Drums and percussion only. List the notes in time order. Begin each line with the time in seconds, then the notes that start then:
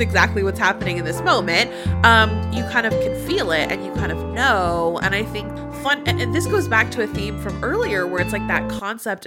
0.10 closed hi-hat
0.45 closed hi-hat
0.80 snare, closed hi-hat
1.15 closed hi-hat
1.51 closed hi-hat
1.86 kick, closed hi-hat
2.20 closed hi-hat
2.56 closed hi-hat
2.91 snare, closed hi-hat
3.26 closed hi-hat
3.61 closed hi-hat
3.95 kick, closed hi-hat
4.31 closed hi-hat
4.66 kick, closed hi-hat
5.01 snare, closed hi-hat
5.36 closed hi-hat
5.71 closed hi-hat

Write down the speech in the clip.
exactly what's happening in this moment mm-hmm. um you kind of can feel it and you kind of know and i think fun and this goes back to a theme from earlier where it's like that concept